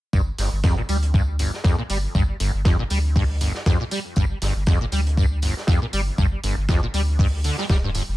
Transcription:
0.13 0.31 G1 loud
0.13 0.21 G2 loud
0.13 kick loud
0.13 tambourine medium
0.38 0.48 G1 loud
0.38 0.50 G1 medium
0.38 snare soft
0.38 open hi-hat loud
0.38 tambourine medium
0.52 0.83 G1 medium
0.64 0.75 F2 loud
0.64 kick loud
0.64 snare loud
0.64 tambourine medium
0.78 0.81 A#2 medium
0.89 1.46 D2 medium
0.89 0.97 G3 medium
0.89 open hi-hat loud
0.89 tambourine medium
1.03 closed hi-hat soft
1.14 1.22 G2 loud
1.14 kick loud
1.14 tambourine medium
1.39 1.51 G1 medium
1.39 open hi-hat loud
1.39 tambourine medium
1.54 snare soft
1.64 1.76 F2 loud
1.64 kick loud
1.64 snare loud
1.64 tambourine medium
1.78 1.82 A#2 medium
1.90 2.07 G1 medium
1.90 1.97 G3 medium
1.90 open hi-hat loud
1.90 tambourine medium
2.15 2.32 G1 loud
2.15 2.23 G2 loud
2.15 kick loud
2.15 tambourine medium
2.40 2.52 G1 medium
2.40 2.49 G1 loud
2.40 open hi-hat loud
2.40 tambourine medium
2.54 2.84 G1 medium
2.65 2.77 F2 loud
2.65 kick loud
2.65 snare loud
2.65 tambourine medium
2.79 2.83 A#2 medium
2.90 3.47 D2 medium
2.90 2.98 G3 medium
2.90 open hi-hat loud
2.90 tambourine medium
3.16 3.23 G2 loud
3.16 kick loud
3.16 open hi-hat medium
3.41 3.52 G1 medium
3.41 open hi-hat loud
3.41 tambourine medium
3.54 snare medium
3.66 3.78 F2 loud
3.66 kick loud
3.66 snare loud
3.66 tambourine medium
3.80 3.84 A#2 medium
3.91 3.99 G3 medium
3.91 open hi-hat loud
3.91 tambourine medium
4.16 4.34 G1 loud
4.16 4.24 G2 loud
4.16 kick loud
4.16 tambourine medium
4.42 4.51 G1 loud
4.42 4.53 G1 medium
4.42 snare soft
4.42 open hi-hat loud
4.42 tambourine medium
4.56 4.86 G1 medium
4.66 4.79 F2 medium
4.66 kick loud
4.66 snare loud
4.66 tambourine medium
4.81 4.85 A#2 medium
4.92 5.49 D2 medium
4.92 5.00 G3 medium
4.92 open hi-hat loud
4.92 tambourine medium
5.07 closed hi-hat soft
5.17 5.25 G2 loud
5.17 kick loud
5.17 tambourine medium
5.42 5.54 G1 medium
5.42 open hi-hat loud
5.42 tambourine medium
5.57 snare soft
5.67 5.79 F2 loud
5.67 kick loud
5.67 snare loud
5.67 tambourine medium
5.82 5.86 A#2 medium
5.93 6.11 G1 medium
5.93 6.01 G3 medium
5.93 open hi-hat loud
5.93 tambourine medium
6.18 6.36 G1 loud
6.18 6.26 G2 loud
6.18 kick loud
6.18 tambourine medium
6.43 6.53 G1 loud
6.43 6.55 G1 medium
6.43 open hi-hat loud
6.43 tambourine medium
6.57 6.88 G1 medium
6.69 6.80 F2 loud
6.69 kick loud
6.69 snare loud
6.69 tambourine medium
6.83 6.86 A#2 medium
6.94 7.51 D2 medium
6.94 7.02 G3 medium
6.94 open hi-hat loud
6.94 tambourine medium
7.19 7.27 G2 loud
7.19 kick loud
7.19 open hi-hat medium
7.44 7.56 D3 medium
7.44 open hi-hat loud
7.44 tambourine medium
7.58 7.65 G3 medium
7.58 snare medium
7.69 8.01 D1 medium
7.69 7.77 G3 medium
7.69 kick loud
7.69 snare loud
7.69 tambourine medium
7.83 7.90 G2 medium
7.94 8.02 G1 medium
7.94 open hi-hat loud
7.94 tambourine medium
8.09 8.16 F1 medium

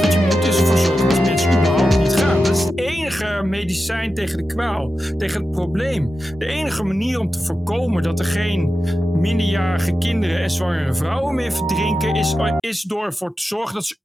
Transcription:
0.00 0.39 F2 medium
0.00 0.28 D#3 medium
0.00 0.35 F3 medium
0.00 2.67 F3 medium
0.00 0.55 D#4 medium
0.00 2.67 G#4 medium
0.00 0.31 D#5 loud
0.00 snare loud
0.04 shaker soft
0.30 0.48 D#3 loud
0.30 1.11 C5 medium
0.30 shaker medium
0.43 0.82 C3 loud
0.43 shaker soft
0.56 0.93 F2 loud
0.56 0.69 F3 medium
0.56 2.70 F4 medium
0.56 shaker soft
0.70 0.88 F3 medium
0.70 shaker soft
0.83 1.02 C3 medium
0.83 shaker medium
0.97 1.33 C2 medium
0.97 1.63 D#3 medium
0.97 shaker soft
1.09 1.69 F3 loud
1.09 1.65 F5 medium
1.09 snare medium
1.09 shaker soft
1.24 shaker soft
1.37 1.73 F2 loud
1.37 shaker medium
1.51 shaker soft
1.63 1.82 D#3 medium
1.63 2.44 D#5 medium
1.63 shaker soft
1.77 1.88 C2 loud
1.77 2.17 C3 loud
1.77 shaker soft
1.91 2.03 F3 medium
1.91 kick loud
1.91 shaker medium
2.04 2.22 F3 medium
2.04 shaker soft
2.17 2.54 F2 medium
2.17 2.36 C3 medium
2.17 snare loud
2.17 shaker soft
2.31 2.76 D#3 medium
2.44 2.76 F3 medium
2.44 shaker medium
2.58 shaker soft
2.71 6.97 D#2 medium
2.71 6.95 D#3 medium
2.71 6.95 C4 medium
2.71 6.96 G4 medium
2.71 crash medium
2.85 shaker soft
3.12 shaker medium
3.25 shaker soft
3.39 shaker soft
3.65 shaker medium
3.79 shaker soft
3.93 shaker soft
4.19 shaker medium
4.32 shaker soft
4.46 shaker soft
4.48 shaker soft
4.50 shaker soft
4.53 shaker soft
4.55 shaker soft
4.73 shaker soft
4.86 shaker soft
5.00 shaker soft
5.26 shaker medium
5.40 shaker soft
5.53 shaker soft
5.80 shaker medium
5.93 shaker soft
6.06 shaker soft
6.33 shaker medium
6.46 shaker soft
6.60 shaker soft
6.86 shaker medium
6.99 11.25 F2 medium
6.99 11.24 F3 medium
6.99 11.24 D#4 medium
6.99 11.24 G#4 medium
6.99 shaker soft
7.13 shaker soft
7.40 shaker medium
7.53 shaker soft
7.67 shaker soft
7.94 shaker medium
8.07 shaker soft
8.20 shaker soft
8.47 shaker medium
8.61 shaker soft
8.74 shaker soft
9.01 shaker medium
9.14 shaker soft
9.28 shaker soft
9.55 shaker medium
9.68 shaker soft
9.81 shaker soft
10.08 shaker medium
10.21 shaker soft
10.35 shaker soft
10.61 shaker medium
10.75 shaker soft
10.89 shaker soft
11.16 shaker medium
11.27 12.60 D#2 medium
11.27 12.60 D#3 medium
11.27 12.60 C4 medium
11.27 12.60 G4 medium
11.27 shaker soft
11.42 shaker soft
11.54 12.10 A#5 medium
11.69 shaker medium
11.83 shaker soft
11.96 shaker soft
12.08 12.34 G5 medium
12.22 shaker medium
12.35 12.60 F5 medium
12.35 shaker soft
12.49 shaker soft

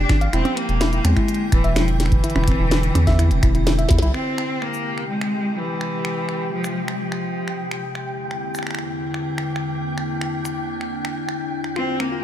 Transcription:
0.00 0.29 F3 medium
0.00 0.30 C4 medium
0.00 0.21 D4 loud
0.00 0.30 G4 medium
0.00 4.13 G5 medium
0.09 0.28 G#1 loud
0.09 finger snap medium
0.09 kick loud
0.09 snare medium
0.09 closed hi-hat medium
0.21 0.33 F5 loud
0.21 closed hi-hat soft
0.33 0.42 E1 loud
0.33 4.11 D3 medium
0.33 2.22 A#3 medium
0.33 0.58 C4 loud
0.33 0.42 E4 loud
0.33 4.11 E4 medium
0.33 finger snap medium
0.33 closed hi-hat medium
0.45 closed hi-hat soft
0.45 percussion blips medium
0.57 1.06 A#3 loud
0.57 closed hi-hat medium
0.69 1.00 E1 medium
0.69 closed hi-hat soft
0.81 0.89 E4 loud
0.81 snare loud
0.81 closed hi-hat medium
0.93 1.01 E4 medium
0.93 closed hi-hat soft
1.04 1.14 E2 loud
1.04 1.52 G#3 loud
1.04 1.13 C4 medium
1.04 finger snap medium
1.04 closed hi-hat medium
1.17 1.28 E4 medium
1.17 finger snap medium
1.17 kick medium
1.17 closed hi-hat soft
1.28 closed hi-hat medium
1.34 closed hi-hat soft
1.52 1.66 D1 medium
1.52 1.74 E3 medium
1.52 finger snap medium
1.52 kick loud
1.52 closed hi-hat medium
1.64 2.19 E1 loud
1.64 1.76 E5 loud
1.64 closed hi-hat soft
1.76 1.87 F3 medium
1.76 1.85 E4 medium
1.76 finger snap medium
1.76 snare loud
1.76 closed hi-hat medium
1.88 closed hi-hat soft
2.00 3.63 E3 medium
2.00 snare medium
2.00 closed hi-hat medium
2.06 finger snap medium
2.12 kick loud
2.12 closed hi-hat soft
2.24 4.12 C4 medium
2.24 2.32 E4 loud
2.24 closed hi-hat medium
2.30 closed hi-hat soft
2.36 2.54 E1 medium
2.36 2.44 E4 medium
2.36 finger snap soft
2.36 percussion blips medium
2.44 2.56 C4 medium
2.44 finger snap soft
2.44 closed hi-hat medium
2.48 finger snap soft
2.48 kick medium
2.59 2.91 E1 medium
2.59 2.71 E4 medium
2.71 snare loud
2.71 closed hi-hat medium
2.83 closed hi-hat soft
2.95 3.32 E2 loud
2.95 closed hi-hat medium
2.95 percussion blips medium
3.07 3.18 E5 loud
3.07 kick medium
3.07 snare medium
3.07 closed hi-hat soft
3.19 3.28 E4 loud
3.19 finger snap medium
3.19 closed hi-hat medium
3.31 3.40 E1 loud
3.31 closed hi-hat soft
3.43 3.86 E1 loud
3.43 3.51 E4 medium
3.43 finger snap medium
3.43 kick loud
3.43 closed hi-hat medium
3.55 3.63 E4 medium
3.55 closed hi-hat soft
3.67 3.72 E4 medium
3.67 snare medium
3.67 snare loud
3.67 closed hi-hat medium
3.79 3.90 E5 medium
3.79 closed hi-hat soft
3.89 4.00 E2 medium
3.89 3.99 E4 loud
3.89 kick loud
3.89 snare medium
3.89 closed hi-hat medium
3.99 4.12 C2 medium
3.99 4.11 E4 loud
3.99 snare loud
4.03 closed hi-hat soft
4.14 7.91 C3 medium
4.14 7.91 G#3 medium
4.14 4.63 C4 loud
4.14 7.91 G4 medium
4.14 12.23 G5 medium
4.14 finger snap soft
4.38 finger snap medium
4.62 5.09 A#3 medium
4.62 finger snap soft
4.74 shaker medium
4.98 finger snap soft
5.10 5.59 G#3 medium
5.21 finger snap medium
5.57 6.52 E3 medium
5.81 finger snap soft
6.05 finger snap medium
6.29 finger snap soft
6.53 6.90 F3 medium
6.64 finger snap soft
6.64 shaker medium
6.88 finger snap medium
6.93 7.02 G3 medium
7.00 7.72 F3 medium
7.12 finger snap soft
7.48 finger snap soft
7.71 finger snap medium
7.95 11.72 E2 medium
7.95 11.72 D3 medium
7.95 11.72 A#3 medium
7.95 9.84 C4 medium
7.95 11.72 E4 medium
7.95 finger snap soft
8.31 finger snap soft
8.55 finger snap soft
8.55 shaker medium
8.59 finger snap soft
8.63 finger snap soft
8.67 finger snap soft
8.71 finger snap medium
8.75 finger snap medium
8.79 finger snap soft
9.14 finger snap soft
9.38 finger snap medium
9.56 finger snap soft
9.86 11.74 D4 medium
9.98 finger snap soft
10.21 finger snap medium
10.45 finger snap soft
10.45 shaker medium
10.81 finger snap soft
11.05 finger snap medium
11.29 finger snap soft
11.64 finger snap soft
11.76 12.23 G3 medium
11.76 12.23 C4 medium
11.76 12.02 C4 loud
11.76 11.85 F4 medium
11.76 12.23 G4 medium
11.76 finger snap soft
11.88 11.97 F4 medium
12.00 12.23 A#3 medium
12.00 12.09 C4 medium
12.00 finger snap medium
12.12 12.23 F4 medium

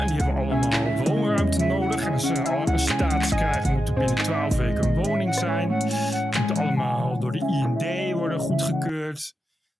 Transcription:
0.00 0.18 C#2 loud
0.00 0.95 C#3 medium
0.00 3.29 C#3 medium
0.00 3.29 C#4 medium
0.00 3.29 E4 medium
0.00 6.73 G#4 medium
0.00 0.18 G#5 loud
0.00 0.47 G#5 loud
0.08 1.16 E3 medium
0.08 closed hi-hat medium
0.19 1.03 C#2 loud
0.19 0.28 F#5 medium
0.19 closed hi-hat medium
0.30 1.15 G#3 medium
0.51 0.93 C#4 medium
0.51 1.12 E5 medium
0.51 0.82 G#5 medium
0.63 closed hi-hat loud
0.73 1.81 E4 medium
0.73 clap loud
0.85 1.03 E5 medium
0.94 2.02 C#4 medium
1.06 1.29 C#3 loud
1.06 1.56 D#5 medium
1.06 closed hi-hat medium
1.16 2.01 G#3 loud
1.28 1.37 G#2 loud
1.38 2.37 E2 loud
1.38 2.46 E3 medium
1.38 closed hi-hat medium
1.59 2.67 C#3 medium
1.59 1.77 E5 loud
1.59 closed hi-hat medium
1.81 1.99 F#5 medium
1.92 closed hi-hat medium
2.02 2.88 G#3 medium
2.02 2.43 D#5 medium
2.02 2.21 G#5 medium
2.23 2.66 C#4 loud
2.23 2.42 F#5 medium
2.36 2.66 D#2 loud
2.36 closed hi-hat medium
2.45 3.32 E4 medium
2.45 2.86 E5 medium
2.45 2.63 G#5 medium
2.45 closed hi-hat medium
2.67 2.90 C#2 loud
2.67 3.32 C#4 medium
2.67 2.85 F#5 medium
2.67 closed hi-hat medium
2.89 3.00 C#3 loud
2.89 3.32 G#3 medium
2.89 3.07 G#5 medium
2.89 clap loud
2.89 closed hi-hat medium
3.00 3.31 C#2 loud
3.10 3.32 E3 medium
3.10 3.28 F#5 medium
3.10 closed hi-hat medium
3.22 clap medium
3.31 3.55 G#1 loud
3.31 4.40 G#2 medium
3.31 5.03 G#3 medium
3.31 5.03 C5 medium
3.31 3.93 D#5 loud
3.31 5.03 D#5 loud
3.31 3.63 G#5 loud
3.31 closed hi-hat medium
3.53 3.64 G#2 loud
3.53 4.61 D#3 medium
3.53 closed hi-hat medium
3.65 3.88 G#1 loud
3.65 3.73 F#5 medium
3.65 closed hi-hat medium
3.75 4.60 G#3 medium
3.87 4.04 D#2 loud
3.97 4.39 C4 loud
3.97 4.58 C5 medium
3.97 4.28 G#5 medium
4.02 4.18 G#1 loud
4.08 closed hi-hat loud
4.18 5.05 D#4 medium
4.18 clap loud
4.30 4.48 E5 medium
4.41 5.05 C4 medium
4.51 4.74 G#1 loud
4.51 5.01 D#5 medium
4.51 closed hi-hat medium
4.61 5.05 G#3 loud
4.73 4.82 D#2 loud
4.83 5.04 A1 loud
4.83 5.05 D#3 medium
4.83 closed hi-hat medium
5.04 6.12 A2 medium
5.04 6.60 C#4 medium
5.04 6.60 E4 medium
5.04 6.60 C#5 loud
5.04 5.23 E5 loud
5.04 closed hi-hat medium
5.26 6.34 E3 medium
5.26 5.44 F#5 medium
5.38 cross-stick medium
5.38 closed hi-hat medium
5.47 6.33 G#3 medium
5.47 6.30 C#5 medium
5.47 5.66 G#5 medium
5.70 6.11 A3 medium
5.70 5.88 F#5 medium
5.81 closed hi-hat loud
5.91 6.77 C#4 medium
5.91 6.09 G#5 medium
5.91 closed hi-hat medium
6.12 6.77 A3 medium
6.12 6.30 F#5 medium
6.12 closed hi-hat medium
6.34 6.77 G#3 loud
6.34 6.52 G#5 medium
6.34 clap loud
6.34 closed hi-hat medium
6.55 6.77 E3 medium
6.55 6.74 F#5 medium
6.55 closed hi-hat medium
6.77 8.89 C#3 medium
6.77 7.85 C#3 medium
6.77 8.89 G#3 medium
6.77 8.89 E4 medium
6.77 8.89 C#5 medium
6.77 7.38 G#5 loud
6.77 7.08 G#5 loud
6.99 8.07 E3 medium
6.99 closed hi-hat medium
7.10 7.19 F#5 medium
7.10 closed hi-hat medium
7.21 8.06 G#3 medium
7.42 7.84 C#4 medium
7.42 8.03 E5 medium
7.42 7.73 G#5 medium
7.53 closed hi-hat medium
7.63 8.71 E4 medium
7.63 clap loud
7.75 7.93 E5 medium
7.85 8.89 C#4 medium
7.97 8.47 D#5 medium
7.97 closed hi-hat medium
8.07 8.89 G#3 medium
8.28 8.70 E3 medium
8.28 closed hi-hat medium
8.50 8.89 C#3 medium
8.50 8.68 E5 loud
8.50 closed hi-hat medium
8.71 8.89 E3 medium
8.71 8.89 F#5 medium
8.83 closed hi-hat medium

